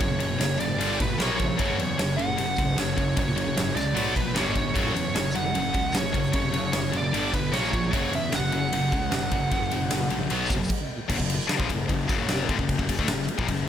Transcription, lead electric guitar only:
0.00 C#5
0.60 D5
1.02 B4
1.21 C#5
1.60 C#5
2.17 F#5
2.80 C#5
3.19 C#5
3.76 D5
4.16 B4
4.38 C#5
4.77 C#5
5.36 F#5
5.97 C#5
6.36 C#5
6.97 D5
7.34 B4
7.52 C#5
7.94 C#5
8.15 E5
8.35 F#5

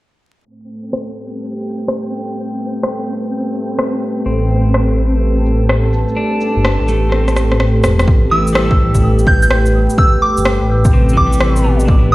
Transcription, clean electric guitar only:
4.26 C4
6.17 D4
6.89 A3
7.09 C4
8.32 E3
8.53 G3
8.66 A3
10.93 C3
11.13 E3
11.26 G3
11.64 B2
11.85 D3
11.99 E3

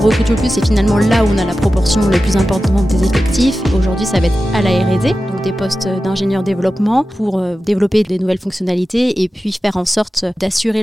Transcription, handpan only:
0.12 E4
0.25 D4
0.50 D4
0.62 A3
0.87 A4
1.13 E4
1.26 D4
1.52 D4
1.63 A3
1.89 A4
2.14 A3
2.27 A3
2.53 A3
2.64 A3
2.90 D4
3.15 E4
3.28 C4
3.40 G4
3.54 G4
3.65 A3
4.16 A3

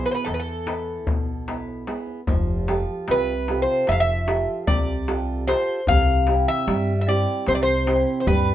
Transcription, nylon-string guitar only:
Already playing: B2 B3 E4 G#4
0.26 E3
0.66 B3 E4 B4
1.07 B2
1.48 B3 E4 B4
1.87 B3 E4 G#4
2.28 F3
2.68 F4 G4 A4
3.09 C3
3.49 F4 G4 A4
3.88 F3
4.27 F4 G4 A4
4.68 C3
5.08 F4 G4 A4
5.47 F4 G4 A4
5.88 C3
6.27 C4 E4 G4
6.67 G3
7.07 C4 E4 G4
7.47 C3
7.86 C4 E4 G4
8.27 G3

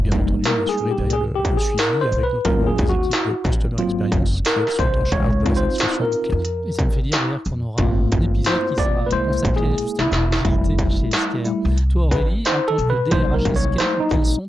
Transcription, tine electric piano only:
0.11 G3 G#3 A#3 D#4
0.46 A#4
0.69 G#4
0.91 G4
1.13 G#4
1.35 G4
1.57 G#4
1.79 A#4
2.01 C5
2.23 B4
2.45 F#3 C#4 F4 A#4
2.67 G#4
2.89 F#4
3.78 F#3 A#3 C4 F4
4.46 A#4
4.80 C5
5.12 C#5
5.44 C4 D#4 F4
5.57 C5
6.02 A#4
7.78 A3 A#3 C4 F4
8.46 C5
8.79 D5
9.06 B4
9.11 G#3 A#3 E4 C5
9.56 G#4
10.01 E4
10.44 G3 A3 E4
11.44 G3 A3 E4
12.12 B4
12.46 C5
12.68 A4
12.90 B4
13.11 F#3 A#3 D#4 C5
13.34 A#4
13.56 C#5
13.78 C5
14.00 D#4

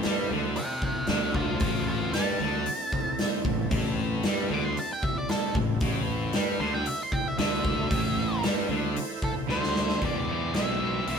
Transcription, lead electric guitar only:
0.57 E5 G5
0.84 E5 G5
1.09 E5 G5
1.35 C5 A5
1.62 C5 A5
1.90 C5 A5
2.14 A5
4.54 D6
4.65 C6
4.80 A5
4.93 G5
5.04 E5
5.18 D5
5.29 A4
6.61 C6
6.74 G5
6.87 E5
7.03 C6
7.13 G5
7.28 E5
7.39 E5
9.24 A4
9.51 C5
10.05 D5
10.56 E5
11.08 E5

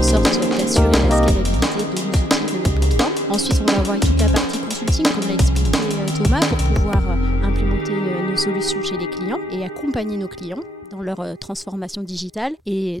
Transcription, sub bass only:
Already playing: C2
0.17 G1
0.76 D#2
0.94 C2
1.28 F1
1.54 C2
2.65 C#2
2.91 G#1
4.02 D#2
4.28 A#1
5.39 C2
5.65 G1
6.25 C2
6.59 C2
6.76 F1
6.93 F1

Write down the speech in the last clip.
sorte d'assurer la scalabilité de nos outils, de nos plateformes. Ensuite, on va voir toute la partie consulting, comme l'a expliqué Thomas, pour pouvoir implémenter nos solutions chez les clients et accompagner nos clients dans leur euh, transformation digitale et